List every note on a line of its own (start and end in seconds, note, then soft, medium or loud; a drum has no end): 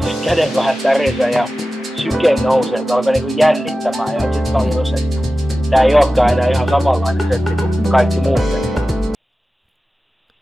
0.00 2.05 A3 medium
0.00 6.24 A3 medium
0.00 2.06 C4 medium
0.00 5.72 C4 medium
0.00 2.07 D4 medium
0.00 5.72 G4 medium
0.00 2.08 G4 medium
0.00 downlifter medium
0.00 low conga medium
0.00 shaker medium
0.06 2.08 B4 medium
0.16 shaker soft
0.28 low conga medium
0.28 shaker medium
0.42 low bongo medium
0.42 shaker soft
0.54 high bongo medium
0.54 shaker medium
0.68 shaker soft
0.79 shaker loud
0.94 shaker medium
1.06 low conga medium
1.06 shaker medium
1.21 shaker soft
1.32 low bongo medium
1.32 shaker medium
1.46 shaker soft
1.58 high bongo medium
1.58 shaker medium
1.72 shaker medium
1.84 shaker loud
1.97 low bongo medium
1.97 shaker medium
2.07 4.14 A3 medium
2.07 4.15 C4 medium
2.07 4.15 D4 medium
2.07 low conga medium
2.07 shaker medium
2.12 4.16 G4 medium
2.12 4.17 B4 medium
2.24 shaker soft
2.37 low conga medium
2.37 shaker medium
2.50 low bongo medium
2.50 shaker soft
2.62 high bongo medium
2.62 shaker medium
2.76 shaker soft
2.88 shaker loud
3.03 shaker medium
3.15 low conga medium
3.15 shaker medium
3.29 shaker soft
3.41 3.65 E5 medium
3.41 low bongo medium
3.41 shaker medium
3.55 shaker soft
3.67 3.92 G5 medium
3.67 high bongo medium
3.67 shaker medium
3.81 shaker medium
3.93 4.18 A5 medium
3.93 shaker loud
4.06 low bongo medium
4.06 shaker medium
4.16 5.73 D2 medium
4.16 5.74 D3 medium
4.16 5.71 A3 medium
4.16 5.72 C4 medium
4.16 5.73 D4 medium
4.16 low conga medium
4.16 shaker medium
4.21 5.74 G4 medium
4.21 5.74 C5 medium
4.33 shaker soft
4.45 low conga medium
4.45 shaker medium
4.59 low bongo medium
4.59 shaker soft
4.71 high bongo medium
4.71 shaker medium
4.85 shaker soft
4.97 shaker loud
5.11 shaker medium
5.23 low conga medium
5.23 shaker medium
5.38 shaker soft
5.50 low bongo medium
5.50 shaker medium
5.64 shaker soft
5.74 6.27 B1 medium
5.74 6.28 D#3 medium
5.74 6.27 A3 medium
5.74 6.28 B3 medium
5.74 6.25 D4 medium
5.74 6.28 D#4 medium
5.74 6.29 G4 medium
5.74 6.29 B4 medium
5.74 high bongo medium
5.74 shaker medium
5.89 shaker medium
6.02 shaker loud
6.15 low bongo medium
6.15 shaker medium
6.25 8.33 E2 medium
6.25 8.35 E3 medium
6.25 8.05 G3 medium
6.25 8.35 G3 medium
6.25 8.06 D4 medium
6.25 8.35 D4 medium
6.25 8.07 E4 medium
6.25 8.35 F#4 medium
6.25 low conga medium
6.25 shaker medium
6.30 7.82 F#4 medium
6.30 7.83 B4 medium
6.42 shaker soft
6.54 low conga medium
6.54 shaker medium
6.68 cross-stick medium
6.68 low bongo medium
6.68 shaker soft
6.80 high bongo medium
6.80 shaker medium
6.94 shaker soft
7.05 shaker loud
7.20 cross-stick medium
7.20 shaker medium
7.32 low conga medium
7.32 shaker medium
7.46 cross-stick medium
7.46 shaker soft
7.58 cross-stick medium
7.58 low bongo medium
7.58 shaker medium
7.72 shaker soft
7.79 7.87 A3 medium
7.84 8.39 G3 medium
7.84 7.98 G4 medium
7.84 7.98 B4 medium
7.84 high bongo medium
7.84 shaker medium
7.98 8.23 E5 medium
7.98 shaker medium
8.11 shaker loud
8.24 8.37 B4 medium
8.24 8.49 D5 medium
8.24 low bongo medium
8.24 shaker medium
8.35 9.15 G3 medium
8.35 8.67 A3 loud
8.35 8.89 A3 loud
8.35 8.68 C4 medium
8.35 9.15 C4 medium
8.35 8.68 D4 medium
8.35 8.69 G4 medium
8.35 8.69 B4 loud
8.35 9.15 D5 medium
8.35 9.15 B5 medium
8.35 kick loud
8.35 crash medium
8.35 low conga medium
8.35 shaker medium
8.50 shaker soft
8.63 low conga medium
8.63 shaker medium
8.75 9.13 A1 medium
8.75 9.07 A3 medium
8.75 9.07 C4 medium
8.75 9.08 D4 medium
8.75 9.08 G4 medium
8.75 9.08 B4 medium
8.75 cross-stick medium
8.75 low bongo medium
8.75 shaker soft
8.89 9.15 A3 loud
8.89 kick medium
8.89 high bongo medium
8.89 low bongo medium
8.89 shaker medium
9.02 shaker soft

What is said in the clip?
käden vähän tärisä ja syke nousee, että alkoi niin jännittämään ja sitten mm. myös, että tämä ei olekaan enää ihan samanlainen setti kuin kaikki muut. Että.